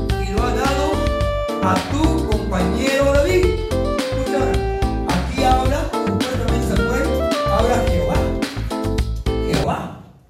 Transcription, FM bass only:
0, 0, Header, 1, 2, 480
1, 0, Start_track
1, 0, Tempo, 555556
1, 1045, Time_signature, 4, 2, 24, 8
1, 8326, End_track
2, 0, Start_track
2, 0, Title_t, "FM bass"
2, 0, Program_c, 0, 39
2, 84, Note_on_c, 0, 33, 101
2, 276, Note_off_c, 0, 33, 0
2, 324, Note_on_c, 0, 33, 94
2, 515, Note_off_c, 0, 33, 0
2, 562, Note_on_c, 0, 36, 86
2, 754, Note_off_c, 0, 36, 0
2, 803, Note_on_c, 0, 29, 93
2, 995, Note_off_c, 0, 29, 0
2, 1042, Note_on_c, 0, 31, 98
2, 1234, Note_off_c, 0, 31, 0
2, 1404, Note_on_c, 0, 43, 109
2, 1500, Note_off_c, 0, 43, 0
2, 1644, Note_on_c, 0, 31, 110
2, 1740, Note_off_c, 0, 31, 0
2, 1761, Note_on_c, 0, 36, 109
2, 1954, Note_off_c, 0, 36, 0
2, 2006, Note_on_c, 0, 34, 86
2, 2244, Note_on_c, 0, 38, 94
2, 2257, Note_off_c, 0, 34, 0
2, 2435, Note_off_c, 0, 38, 0
2, 2604, Note_on_c, 0, 36, 81
2, 2700, Note_off_c, 0, 36, 0
2, 2723, Note_on_c, 0, 29, 82
2, 2819, Note_off_c, 0, 29, 0
2, 2842, Note_on_c, 0, 31, 99
2, 2939, Note_off_c, 0, 31, 0
2, 2964, Note_on_c, 0, 29, 108
2, 3155, Note_off_c, 0, 29, 0
2, 3204, Note_on_c, 0, 29, 104
2, 3395, Note_off_c, 0, 29, 0
2, 3560, Note_on_c, 0, 33, 95
2, 3657, Note_off_c, 0, 33, 0
2, 3801, Note_on_c, 0, 31, 87
2, 3898, Note_off_c, 0, 31, 0
2, 3925, Note_on_c, 0, 33, 94
2, 4116, Note_off_c, 0, 33, 0
2, 4166, Note_on_c, 0, 33, 90
2, 4356, Note_off_c, 0, 33, 0
2, 4403, Note_on_c, 0, 36, 92
2, 4595, Note_off_c, 0, 36, 0
2, 4645, Note_on_c, 0, 29, 88
2, 4835, Note_off_c, 0, 29, 0
2, 4885, Note_on_c, 0, 31, 105
2, 5076, Note_off_c, 0, 31, 0
2, 5243, Note_on_c, 0, 43, 117
2, 5339, Note_off_c, 0, 43, 0
2, 5480, Note_on_c, 0, 31, 109
2, 5577, Note_off_c, 0, 31, 0
2, 5602, Note_on_c, 0, 36, 116
2, 5794, Note_off_c, 0, 36, 0
2, 5845, Note_on_c, 0, 34, 83
2, 6084, Note_on_c, 0, 38, 104
2, 6097, Note_off_c, 0, 34, 0
2, 6275, Note_off_c, 0, 38, 0
2, 6446, Note_on_c, 0, 36, 91
2, 6541, Note_off_c, 0, 36, 0
2, 6561, Note_on_c, 0, 29, 74
2, 6658, Note_off_c, 0, 29, 0
2, 6683, Note_on_c, 0, 31, 100
2, 6779, Note_off_c, 0, 31, 0
2, 6802, Note_on_c, 0, 29, 105
2, 6994, Note_off_c, 0, 29, 0
2, 7041, Note_on_c, 0, 29, 118
2, 7233, Note_off_c, 0, 29, 0
2, 7401, Note_on_c, 0, 33, 91
2, 7498, Note_off_c, 0, 33, 0
2, 7642, Note_on_c, 0, 31, 95
2, 7739, Note_off_c, 0, 31, 0
2, 7763, Note_on_c, 0, 33, 94
2, 7954, Note_off_c, 0, 33, 0
2, 8005, Note_on_c, 0, 33, 87
2, 8196, Note_off_c, 0, 33, 0
2, 8245, Note_on_c, 0, 36, 89
2, 8326, Note_off_c, 0, 36, 0
2, 8326, End_track
0, 0, End_of_file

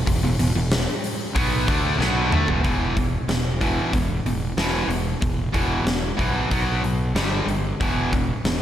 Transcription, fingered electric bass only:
0, 0, Header, 1, 2, 480
1, 0, Start_track
1, 0, Key_signature, 1, "minor"
1, 0, Tempo, 643777
1, 50, Time_signature, 4, 2, 24, 8
1, 6421, End_track
2, 0, Start_track
2, 0, Title_t, "Fingered electric bass"
2, 0, Program_c, 0, 33
2, 51, Note_on_c, 0, 28, 80
2, 162, Note_off_c, 0, 28, 0
2, 174, Note_on_c, 0, 28, 81
2, 283, Note_off_c, 0, 28, 0
2, 294, Note_on_c, 0, 28, 81
2, 403, Note_off_c, 0, 28, 0
2, 418, Note_on_c, 0, 28, 81
2, 637, Note_off_c, 0, 28, 0
2, 1010, Note_on_c, 0, 35, 94
2, 1232, Note_off_c, 0, 35, 0
2, 1248, Note_on_c, 0, 38, 87
2, 1471, Note_off_c, 0, 38, 0
2, 1482, Note_on_c, 0, 35, 100
2, 1707, Note_off_c, 0, 35, 0
2, 1718, Note_on_c, 0, 38, 91
2, 1834, Note_off_c, 0, 38, 0
2, 1849, Note_on_c, 0, 28, 95
2, 1960, Note_off_c, 0, 28, 0
2, 1969, Note_on_c, 0, 28, 89
2, 2351, Note_off_c, 0, 28, 0
2, 2442, Note_on_c, 0, 28, 76
2, 2827, Note_off_c, 0, 28, 0
2, 2936, Note_on_c, 0, 28, 87
2, 3124, Note_off_c, 0, 28, 0
2, 3173, Note_on_c, 0, 28, 74
2, 3362, Note_off_c, 0, 28, 0
2, 3408, Note_on_c, 0, 28, 83
2, 3599, Note_off_c, 0, 28, 0
2, 3636, Note_on_c, 0, 28, 80
2, 3832, Note_off_c, 0, 28, 0
2, 3894, Note_on_c, 0, 28, 86
2, 4083, Note_off_c, 0, 28, 0
2, 4129, Note_on_c, 0, 28, 84
2, 4320, Note_off_c, 0, 28, 0
2, 4360, Note_on_c, 0, 28, 78
2, 4555, Note_off_c, 0, 28, 0
2, 4612, Note_on_c, 0, 35, 88
2, 4802, Note_off_c, 0, 35, 0
2, 4854, Note_on_c, 0, 35, 87
2, 5327, Note_on_c, 0, 31, 89
2, 5338, Note_off_c, 0, 35, 0
2, 5519, Note_off_c, 0, 31, 0
2, 5566, Note_on_c, 0, 31, 70
2, 5759, Note_off_c, 0, 31, 0
2, 5821, Note_on_c, 0, 28, 93
2, 6200, Note_off_c, 0, 28, 0
2, 6292, Note_on_c, 0, 28, 88
2, 6421, Note_off_c, 0, 28, 0
2, 6421, End_track
0, 0, End_of_file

